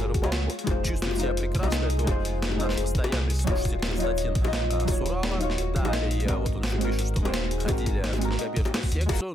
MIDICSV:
0, 0, Header, 1, 5, 480
1, 0, Start_track
1, 0, Tempo, 350877
1, 917, Time_signature, 4, 2, 24, 8
1, 12598, End_track
2, 0, Start_track
2, 0, Title_t, "Synth pluck"
2, 0, Program_c, 0, 84
2, 0, Note_on_c, 0, 68, 81
2, 174, Note_off_c, 0, 68, 0
2, 199, Note_on_c, 0, 66, 78
2, 415, Note_off_c, 0, 66, 0
2, 434, Note_on_c, 0, 65, 78
2, 570, Note_off_c, 0, 65, 0
2, 916, Note_on_c, 0, 68, 78
2, 1133, Note_off_c, 0, 68, 0
2, 1396, Note_on_c, 0, 65, 104
2, 1531, Note_off_c, 0, 65, 0
2, 2361, Note_on_c, 0, 63, 80
2, 2576, Note_off_c, 0, 63, 0
2, 2596, Note_on_c, 0, 68, 75
2, 2813, Note_off_c, 0, 68, 0
2, 2837, Note_on_c, 0, 68, 84
2, 3054, Note_off_c, 0, 68, 0
2, 3078, Note_on_c, 0, 65, 80
2, 3294, Note_off_c, 0, 65, 0
2, 3315, Note_on_c, 0, 63, 80
2, 3450, Note_off_c, 0, 63, 0
2, 3795, Note_on_c, 0, 68, 79
2, 4013, Note_off_c, 0, 68, 0
2, 4276, Note_on_c, 0, 68, 79
2, 4411, Note_off_c, 0, 68, 0
2, 4754, Note_on_c, 0, 66, 81
2, 4972, Note_off_c, 0, 66, 0
2, 4995, Note_on_c, 0, 65, 79
2, 5213, Note_off_c, 0, 65, 0
2, 5235, Note_on_c, 0, 63, 76
2, 5370, Note_off_c, 0, 63, 0
2, 5716, Note_on_c, 0, 75, 85
2, 5851, Note_off_c, 0, 75, 0
2, 6199, Note_on_c, 0, 65, 100
2, 6332, Note_off_c, 0, 65, 0
2, 7157, Note_on_c, 0, 63, 76
2, 7374, Note_off_c, 0, 63, 0
2, 7398, Note_on_c, 0, 66, 79
2, 7614, Note_off_c, 0, 66, 0
2, 7638, Note_on_c, 0, 66, 83
2, 7854, Note_off_c, 0, 66, 0
2, 7878, Note_on_c, 0, 65, 83
2, 8094, Note_off_c, 0, 65, 0
2, 8113, Note_on_c, 0, 63, 80
2, 8249, Note_off_c, 0, 63, 0
2, 8597, Note_on_c, 0, 75, 84
2, 8731, Note_off_c, 0, 75, 0
2, 9077, Note_on_c, 0, 66, 102
2, 9211, Note_off_c, 0, 66, 0
2, 10037, Note_on_c, 0, 63, 81
2, 10254, Note_off_c, 0, 63, 0
2, 10276, Note_on_c, 0, 68, 75
2, 10493, Note_off_c, 0, 68, 0
2, 10514, Note_on_c, 0, 68, 81
2, 10733, Note_off_c, 0, 68, 0
2, 10757, Note_on_c, 0, 66, 79
2, 10974, Note_off_c, 0, 66, 0
2, 10995, Note_on_c, 0, 63, 78
2, 11130, Note_off_c, 0, 63, 0
2, 11477, Note_on_c, 0, 75, 78
2, 11611, Note_off_c, 0, 75, 0
2, 11960, Note_on_c, 0, 66, 76
2, 12187, Note_off_c, 0, 66, 0
2, 12438, Note_on_c, 0, 68, 84
2, 12598, Note_off_c, 0, 68, 0
2, 12598, End_track
3, 0, Start_track
3, 0, Title_t, "Synth stab"
3, 0, Program_c, 1, 62
3, 0, Control_c, 1, 64, 127
3, 0, Note_on_c, 1, 56, 89
3, 0, Note_on_c, 1, 65, 90
3, 0, Note_on_c, 1, 66, 85
3, 0, Note_on_c, 1, 70, 104
3, 0, Note_on_c, 1, 73, 97
3, 271, Note_off_c, 1, 56, 0
3, 286, Note_off_c, 1, 65, 0
3, 295, Note_on_c, 1, 56, 91
3, 302, Note_off_c, 1, 66, 0
3, 311, Note_on_c, 1, 65, 83
3, 317, Note_off_c, 1, 70, 0
3, 326, Note_on_c, 1, 66, 83
3, 341, Note_off_c, 1, 73, 0
3, 341, Note_on_c, 1, 73, 102
3, 650, Note_off_c, 1, 56, 0
3, 657, Note_off_c, 1, 65, 0
3, 665, Note_off_c, 1, 66, 0
3, 672, Note_off_c, 1, 73, 0
3, 691, Control_c, 1, 64, 0
3, 872, Note_on_c, 1, 56, 90
3, 901, Note_on_c, 1, 63, 89
3, 930, Note_on_c, 1, 65, 87
3, 961, Note_on_c, 1, 72, 103
3, 966, Control_c, 1, 64, 127
3, 1573, Note_off_c, 1, 56, 0
3, 1590, Note_on_c, 1, 56, 90
3, 1601, Note_off_c, 1, 63, 0
3, 1616, Note_off_c, 1, 65, 0
3, 1620, Note_on_c, 1, 63, 88
3, 1631, Note_off_c, 1, 72, 0
3, 1650, Note_on_c, 1, 65, 84
3, 1680, Note_on_c, 1, 72, 105
3, 2179, Note_off_c, 1, 56, 0
3, 2196, Note_on_c, 1, 56, 94
3, 2209, Note_off_c, 1, 63, 0
3, 2224, Note_off_c, 1, 65, 0
3, 2224, Note_on_c, 1, 63, 86
3, 2239, Note_off_c, 1, 72, 0
3, 2256, Note_on_c, 1, 65, 81
3, 2284, Note_on_c, 1, 75, 95
3, 2771, Note_off_c, 1, 56, 0
3, 2788, Note_on_c, 1, 56, 95
3, 2800, Note_off_c, 1, 63, 0
3, 2816, Note_off_c, 1, 65, 0
3, 2818, Note_on_c, 1, 63, 83
3, 2830, Note_off_c, 1, 75, 0
3, 2849, Note_on_c, 1, 65, 88
3, 2878, Note_on_c, 1, 72, 104
3, 3493, Note_off_c, 1, 56, 0
3, 3509, Note_on_c, 1, 56, 89
3, 3520, Note_off_c, 1, 63, 0
3, 3535, Note_off_c, 1, 65, 0
3, 3539, Note_on_c, 1, 63, 85
3, 3550, Note_off_c, 1, 72, 0
3, 3570, Note_on_c, 1, 65, 88
3, 3600, Note_on_c, 1, 72, 107
3, 4113, Note_off_c, 1, 56, 0
3, 4128, Note_off_c, 1, 63, 0
3, 4144, Note_off_c, 1, 65, 0
3, 4158, Note_off_c, 1, 72, 0
3, 4707, Note_on_c, 1, 54, 98
3, 4736, Note_on_c, 1, 63, 87
3, 4767, Note_on_c, 1, 65, 87
3, 4776, Control_c, 1, 64, 0
3, 4798, Note_on_c, 1, 73, 104
3, 5051, Control_c, 1, 64, 127
3, 5414, Note_off_c, 1, 54, 0
3, 5431, Note_on_c, 1, 54, 91
3, 5439, Note_off_c, 1, 63, 0
3, 5454, Note_off_c, 1, 65, 0
3, 5460, Note_on_c, 1, 63, 85
3, 5469, Note_off_c, 1, 73, 0
3, 5490, Note_on_c, 1, 65, 88
3, 5519, Note_on_c, 1, 73, 101
3, 6019, Note_off_c, 1, 54, 0
3, 6036, Note_on_c, 1, 54, 92
3, 6048, Note_off_c, 1, 63, 0
3, 6063, Note_off_c, 1, 65, 0
3, 6066, Note_on_c, 1, 63, 82
3, 6078, Note_off_c, 1, 73, 0
3, 6096, Note_on_c, 1, 65, 84
3, 6125, Note_on_c, 1, 75, 101
3, 6614, Note_off_c, 1, 54, 0
3, 6630, Note_on_c, 1, 54, 96
3, 6641, Note_off_c, 1, 63, 0
3, 6656, Note_off_c, 1, 65, 0
3, 6661, Note_on_c, 1, 63, 85
3, 6671, Note_off_c, 1, 75, 0
3, 6690, Note_on_c, 1, 65, 84
3, 6721, Note_on_c, 1, 73, 105
3, 7334, Note_off_c, 1, 54, 0
3, 7350, Note_on_c, 1, 54, 90
3, 7361, Note_off_c, 1, 63, 0
3, 7376, Note_off_c, 1, 65, 0
3, 7381, Note_on_c, 1, 63, 87
3, 7391, Note_off_c, 1, 73, 0
3, 7412, Note_on_c, 1, 65, 86
3, 7440, Note_on_c, 1, 73, 102
3, 7941, Note_off_c, 1, 54, 0
3, 7958, Note_on_c, 1, 54, 87
3, 7969, Note_off_c, 1, 63, 0
3, 7984, Note_off_c, 1, 65, 0
3, 7986, Note_on_c, 1, 63, 85
3, 7998, Note_off_c, 1, 73, 0
3, 8018, Note_on_c, 1, 65, 82
3, 8047, Note_on_c, 1, 75, 101
3, 8547, Note_off_c, 1, 54, 0
3, 8552, Note_on_c, 1, 56, 92
3, 8561, Note_off_c, 1, 63, 0
3, 8577, Note_off_c, 1, 65, 0
3, 8582, Note_on_c, 1, 60, 90
3, 8592, Note_off_c, 1, 75, 0
3, 8612, Note_on_c, 1, 66, 88
3, 8613, Control_c, 1, 64, 0
3, 8643, Note_on_c, 1, 70, 106
3, 8843, Control_c, 1, 64, 127
3, 9254, Note_off_c, 1, 56, 0
3, 9271, Note_on_c, 1, 56, 96
3, 9282, Note_off_c, 1, 60, 0
3, 9297, Note_off_c, 1, 66, 0
3, 9301, Note_on_c, 1, 60, 88
3, 9312, Note_off_c, 1, 70, 0
3, 9332, Note_on_c, 1, 66, 86
3, 9362, Note_on_c, 1, 70, 108
3, 9862, Note_off_c, 1, 56, 0
3, 9878, Note_on_c, 1, 56, 95
3, 9889, Note_off_c, 1, 60, 0
3, 9904, Note_off_c, 1, 66, 0
3, 9908, Note_on_c, 1, 60, 84
3, 9919, Note_off_c, 1, 70, 0
3, 9937, Note_on_c, 1, 66, 87
3, 9968, Note_on_c, 1, 72, 104
3, 10455, Note_off_c, 1, 56, 0
3, 10471, Note_on_c, 1, 56, 95
3, 10482, Note_off_c, 1, 60, 0
3, 10497, Note_off_c, 1, 66, 0
3, 10501, Note_on_c, 1, 60, 83
3, 10512, Note_off_c, 1, 72, 0
3, 10531, Note_on_c, 1, 66, 92
3, 10561, Note_on_c, 1, 70, 100
3, 11175, Note_off_c, 1, 56, 0
3, 11192, Note_on_c, 1, 56, 91
3, 11201, Note_off_c, 1, 60, 0
3, 11216, Note_off_c, 1, 66, 0
3, 11222, Note_on_c, 1, 60, 86
3, 11231, Note_off_c, 1, 70, 0
3, 11251, Note_on_c, 1, 66, 84
3, 11282, Note_on_c, 1, 70, 101
3, 11794, Note_off_c, 1, 56, 0
3, 11810, Note_off_c, 1, 60, 0
3, 11824, Note_off_c, 1, 66, 0
3, 11840, Note_off_c, 1, 70, 0
3, 12391, Note_on_c, 1, 56, 89
3, 12423, Note_on_c, 1, 65, 82
3, 12453, Note_on_c, 1, 66, 89
3, 12456, Control_c, 1, 64, 0
3, 12483, Note_on_c, 1, 70, 106
3, 12598, Note_off_c, 1, 56, 0
3, 12598, Note_off_c, 1, 65, 0
3, 12598, Note_off_c, 1, 66, 0
3, 12598, Note_off_c, 1, 70, 0
3, 12598, End_track
4, 0, Start_track
4, 0, Title_t, "Sub bass"
4, 0, Program_c, 2, 38
4, 0, Note_on_c, 2, 30, 92
4, 302, Note_off_c, 2, 30, 0
4, 321, Note_on_c, 2, 37, 100
4, 658, Note_off_c, 2, 37, 0
4, 917, Note_on_c, 2, 29, 92
4, 2098, Note_off_c, 2, 29, 0
4, 2115, Note_on_c, 2, 36, 103
4, 2818, Note_off_c, 2, 36, 0
4, 2835, Note_on_c, 2, 29, 93
4, 3777, Note_off_c, 2, 29, 0
4, 3793, Note_on_c, 2, 29, 97
4, 4140, Note_off_c, 2, 29, 0
4, 4275, Note_on_c, 2, 36, 84
4, 4738, Note_off_c, 2, 36, 0
4, 4754, Note_on_c, 2, 27, 94
4, 5937, Note_off_c, 2, 27, 0
4, 5955, Note_on_c, 2, 34, 101
4, 6657, Note_off_c, 2, 34, 0
4, 6677, Note_on_c, 2, 27, 101
4, 7618, Note_off_c, 2, 27, 0
4, 7636, Note_on_c, 2, 27, 98
4, 7981, Note_off_c, 2, 27, 0
4, 8002, Note_on_c, 2, 34, 105
4, 8578, Note_off_c, 2, 34, 0
4, 8597, Note_on_c, 2, 32, 95
4, 9778, Note_off_c, 2, 32, 0
4, 9797, Note_on_c, 2, 27, 105
4, 10498, Note_off_c, 2, 27, 0
4, 10516, Note_on_c, 2, 32, 93
4, 11458, Note_off_c, 2, 32, 0
4, 12196, Note_on_c, 2, 39, 90
4, 12413, Note_off_c, 2, 39, 0
4, 12436, Note_on_c, 2, 30, 100
4, 12598, Note_off_c, 2, 30, 0
4, 12598, End_track
5, 0, Start_track
5, 0, Title_t, "Drums"
5, 197, Note_on_c, 9, 36, 111
5, 198, Note_on_c, 9, 42, 68
5, 322, Note_on_c, 9, 60, 98
5, 324, Note_off_c, 9, 42, 0
5, 324, Note_on_c, 9, 42, 40
5, 333, Note_off_c, 9, 36, 0
5, 438, Note_off_c, 9, 42, 0
5, 438, Note_on_c, 9, 38, 126
5, 438, Note_on_c, 9, 42, 100
5, 459, Note_off_c, 9, 60, 0
5, 575, Note_off_c, 9, 38, 0
5, 575, Note_off_c, 9, 42, 0
5, 680, Note_on_c, 9, 42, 70
5, 804, Note_off_c, 9, 42, 0
5, 804, Note_on_c, 9, 42, 39
5, 917, Note_on_c, 9, 36, 123
5, 918, Note_off_c, 9, 42, 0
5, 918, Note_on_c, 9, 42, 98
5, 918, Note_on_c, 9, 60, 91
5, 1053, Note_off_c, 9, 36, 0
5, 1055, Note_off_c, 9, 42, 0
5, 1055, Note_off_c, 9, 60, 0
5, 1156, Note_on_c, 9, 36, 68
5, 1157, Note_on_c, 9, 42, 70
5, 1293, Note_off_c, 9, 36, 0
5, 1294, Note_off_c, 9, 42, 0
5, 1398, Note_on_c, 9, 38, 127
5, 1398, Note_on_c, 9, 42, 98
5, 1520, Note_on_c, 9, 60, 62
5, 1534, Note_off_c, 9, 38, 0
5, 1534, Note_off_c, 9, 42, 0
5, 1637, Note_on_c, 9, 42, 69
5, 1657, Note_off_c, 9, 60, 0
5, 1774, Note_off_c, 9, 42, 0
5, 1878, Note_on_c, 9, 42, 91
5, 2015, Note_off_c, 9, 42, 0
5, 2116, Note_on_c, 9, 36, 113
5, 2118, Note_on_c, 9, 42, 66
5, 2231, Note_on_c, 9, 60, 107
5, 2242, Note_off_c, 9, 42, 0
5, 2242, Note_on_c, 9, 42, 39
5, 2252, Note_off_c, 9, 36, 0
5, 2356, Note_off_c, 9, 42, 0
5, 2356, Note_on_c, 9, 38, 123
5, 2356, Note_on_c, 9, 42, 96
5, 2367, Note_off_c, 9, 60, 0
5, 2493, Note_off_c, 9, 38, 0
5, 2493, Note_off_c, 9, 42, 0
5, 2598, Note_on_c, 9, 42, 71
5, 2723, Note_off_c, 9, 42, 0
5, 2723, Note_on_c, 9, 42, 38
5, 2835, Note_on_c, 9, 36, 121
5, 2837, Note_off_c, 9, 42, 0
5, 2837, Note_on_c, 9, 42, 93
5, 2837, Note_on_c, 9, 60, 88
5, 2972, Note_off_c, 9, 36, 0
5, 2974, Note_off_c, 9, 42, 0
5, 2974, Note_off_c, 9, 60, 0
5, 3078, Note_on_c, 9, 42, 67
5, 3215, Note_off_c, 9, 42, 0
5, 3317, Note_on_c, 9, 38, 122
5, 3317, Note_on_c, 9, 42, 87
5, 3445, Note_on_c, 9, 60, 65
5, 3454, Note_off_c, 9, 38, 0
5, 3454, Note_off_c, 9, 42, 0
5, 3555, Note_on_c, 9, 42, 66
5, 3582, Note_off_c, 9, 60, 0
5, 3681, Note_on_c, 9, 38, 38
5, 3692, Note_off_c, 9, 42, 0
5, 3796, Note_on_c, 9, 42, 91
5, 3818, Note_off_c, 9, 38, 0
5, 3933, Note_off_c, 9, 42, 0
5, 4035, Note_on_c, 9, 36, 115
5, 4035, Note_on_c, 9, 42, 65
5, 4160, Note_off_c, 9, 42, 0
5, 4160, Note_on_c, 9, 42, 37
5, 4160, Note_on_c, 9, 60, 107
5, 4171, Note_off_c, 9, 36, 0
5, 4273, Note_off_c, 9, 42, 0
5, 4273, Note_on_c, 9, 38, 121
5, 4273, Note_on_c, 9, 42, 93
5, 4297, Note_off_c, 9, 60, 0
5, 4410, Note_off_c, 9, 38, 0
5, 4410, Note_off_c, 9, 42, 0
5, 4514, Note_on_c, 9, 42, 63
5, 4639, Note_off_c, 9, 42, 0
5, 4639, Note_on_c, 9, 42, 36
5, 4749, Note_on_c, 9, 60, 99
5, 4752, Note_off_c, 9, 42, 0
5, 4752, Note_on_c, 9, 42, 92
5, 4755, Note_on_c, 9, 36, 117
5, 4886, Note_off_c, 9, 60, 0
5, 4889, Note_off_c, 9, 42, 0
5, 4892, Note_off_c, 9, 36, 0
5, 4994, Note_on_c, 9, 42, 63
5, 4995, Note_on_c, 9, 36, 60
5, 5131, Note_off_c, 9, 42, 0
5, 5132, Note_off_c, 9, 36, 0
5, 5233, Note_on_c, 9, 38, 121
5, 5233, Note_on_c, 9, 42, 89
5, 5357, Note_on_c, 9, 60, 59
5, 5370, Note_off_c, 9, 38, 0
5, 5370, Note_off_c, 9, 42, 0
5, 5474, Note_on_c, 9, 42, 61
5, 5494, Note_off_c, 9, 60, 0
5, 5611, Note_off_c, 9, 42, 0
5, 5716, Note_on_c, 9, 42, 90
5, 5853, Note_off_c, 9, 42, 0
5, 5955, Note_on_c, 9, 42, 64
5, 5956, Note_on_c, 9, 36, 109
5, 6081, Note_off_c, 9, 42, 0
5, 6081, Note_on_c, 9, 42, 36
5, 6081, Note_on_c, 9, 60, 97
5, 6093, Note_off_c, 9, 36, 0
5, 6197, Note_off_c, 9, 42, 0
5, 6197, Note_on_c, 9, 38, 116
5, 6197, Note_on_c, 9, 42, 85
5, 6218, Note_off_c, 9, 60, 0
5, 6334, Note_off_c, 9, 38, 0
5, 6334, Note_off_c, 9, 42, 0
5, 6437, Note_on_c, 9, 42, 64
5, 6564, Note_off_c, 9, 42, 0
5, 6564, Note_on_c, 9, 42, 37
5, 6672, Note_on_c, 9, 60, 83
5, 6677, Note_on_c, 9, 36, 112
5, 6678, Note_off_c, 9, 42, 0
5, 6678, Note_on_c, 9, 42, 91
5, 6809, Note_off_c, 9, 60, 0
5, 6814, Note_off_c, 9, 36, 0
5, 6815, Note_off_c, 9, 42, 0
5, 6918, Note_on_c, 9, 42, 62
5, 7054, Note_off_c, 9, 42, 0
5, 7158, Note_on_c, 9, 38, 118
5, 7158, Note_on_c, 9, 42, 85
5, 7272, Note_on_c, 9, 60, 64
5, 7295, Note_off_c, 9, 38, 0
5, 7295, Note_off_c, 9, 42, 0
5, 7396, Note_on_c, 9, 42, 62
5, 7409, Note_off_c, 9, 60, 0
5, 7521, Note_on_c, 9, 38, 36
5, 7533, Note_off_c, 9, 42, 0
5, 7636, Note_on_c, 9, 42, 88
5, 7658, Note_off_c, 9, 38, 0
5, 7773, Note_off_c, 9, 42, 0
5, 7877, Note_on_c, 9, 36, 105
5, 7879, Note_on_c, 9, 42, 62
5, 8003, Note_off_c, 9, 42, 0
5, 8003, Note_on_c, 9, 42, 35
5, 8003, Note_on_c, 9, 60, 100
5, 8014, Note_off_c, 9, 36, 0
5, 8115, Note_off_c, 9, 42, 0
5, 8115, Note_on_c, 9, 38, 118
5, 8115, Note_on_c, 9, 42, 92
5, 8139, Note_off_c, 9, 60, 0
5, 8252, Note_off_c, 9, 38, 0
5, 8252, Note_off_c, 9, 42, 0
5, 8357, Note_on_c, 9, 42, 62
5, 8483, Note_off_c, 9, 42, 0
5, 8483, Note_on_c, 9, 42, 35
5, 8596, Note_on_c, 9, 36, 113
5, 8597, Note_off_c, 9, 42, 0
5, 8597, Note_on_c, 9, 42, 93
5, 8598, Note_on_c, 9, 60, 85
5, 8733, Note_off_c, 9, 36, 0
5, 8734, Note_off_c, 9, 42, 0
5, 8735, Note_off_c, 9, 60, 0
5, 8836, Note_on_c, 9, 36, 64
5, 8836, Note_on_c, 9, 42, 65
5, 8973, Note_off_c, 9, 36, 0
5, 8973, Note_off_c, 9, 42, 0
5, 9075, Note_on_c, 9, 38, 111
5, 9075, Note_on_c, 9, 42, 90
5, 9196, Note_on_c, 9, 60, 61
5, 9212, Note_off_c, 9, 38, 0
5, 9212, Note_off_c, 9, 42, 0
5, 9317, Note_on_c, 9, 42, 68
5, 9332, Note_off_c, 9, 60, 0
5, 9454, Note_off_c, 9, 42, 0
5, 9558, Note_on_c, 9, 42, 93
5, 9695, Note_off_c, 9, 42, 0
5, 9797, Note_on_c, 9, 36, 103
5, 9797, Note_on_c, 9, 42, 66
5, 9922, Note_on_c, 9, 60, 97
5, 9923, Note_off_c, 9, 42, 0
5, 9923, Note_on_c, 9, 42, 37
5, 9933, Note_off_c, 9, 36, 0
5, 10036, Note_off_c, 9, 42, 0
5, 10036, Note_on_c, 9, 38, 118
5, 10036, Note_on_c, 9, 42, 96
5, 10059, Note_off_c, 9, 60, 0
5, 10173, Note_off_c, 9, 38, 0
5, 10173, Note_off_c, 9, 42, 0
5, 10275, Note_on_c, 9, 42, 66
5, 10400, Note_off_c, 9, 42, 0
5, 10400, Note_on_c, 9, 42, 38
5, 10505, Note_on_c, 9, 60, 82
5, 10515, Note_off_c, 9, 42, 0
5, 10515, Note_on_c, 9, 42, 95
5, 10517, Note_on_c, 9, 36, 116
5, 10642, Note_off_c, 9, 60, 0
5, 10643, Note_off_c, 9, 42, 0
5, 10643, Note_on_c, 9, 42, 36
5, 10654, Note_off_c, 9, 36, 0
5, 10757, Note_off_c, 9, 42, 0
5, 10757, Note_on_c, 9, 36, 63
5, 10757, Note_on_c, 9, 42, 70
5, 10894, Note_off_c, 9, 36, 0
5, 10894, Note_off_c, 9, 42, 0
5, 10997, Note_on_c, 9, 38, 112
5, 10997, Note_on_c, 9, 42, 92
5, 11123, Note_off_c, 9, 42, 0
5, 11123, Note_on_c, 9, 42, 37
5, 11127, Note_on_c, 9, 60, 67
5, 11134, Note_off_c, 9, 38, 0
5, 11238, Note_off_c, 9, 42, 0
5, 11238, Note_on_c, 9, 42, 70
5, 11264, Note_off_c, 9, 60, 0
5, 11363, Note_on_c, 9, 38, 35
5, 11375, Note_off_c, 9, 42, 0
5, 11476, Note_on_c, 9, 42, 91
5, 11500, Note_off_c, 9, 38, 0
5, 11612, Note_off_c, 9, 42, 0
5, 11716, Note_on_c, 9, 42, 64
5, 11718, Note_on_c, 9, 36, 106
5, 11837, Note_on_c, 9, 60, 91
5, 11842, Note_off_c, 9, 42, 0
5, 11842, Note_on_c, 9, 42, 37
5, 11855, Note_off_c, 9, 36, 0
5, 11958, Note_off_c, 9, 42, 0
5, 11958, Note_on_c, 9, 38, 116
5, 11958, Note_on_c, 9, 42, 94
5, 11974, Note_off_c, 9, 60, 0
5, 12083, Note_on_c, 9, 36, 57
5, 12095, Note_off_c, 9, 38, 0
5, 12095, Note_off_c, 9, 42, 0
5, 12199, Note_on_c, 9, 42, 66
5, 12220, Note_off_c, 9, 36, 0
5, 12326, Note_off_c, 9, 42, 0
5, 12326, Note_on_c, 9, 42, 37
5, 12437, Note_on_c, 9, 36, 123
5, 12437, Note_on_c, 9, 60, 94
5, 12438, Note_off_c, 9, 42, 0
5, 12438, Note_on_c, 9, 42, 104
5, 12438, Note_on_c, 9, 49, 106
5, 12574, Note_off_c, 9, 36, 0
5, 12574, Note_off_c, 9, 60, 0
5, 12575, Note_off_c, 9, 42, 0
5, 12575, Note_off_c, 9, 49, 0
5, 12598, End_track
0, 0, End_of_file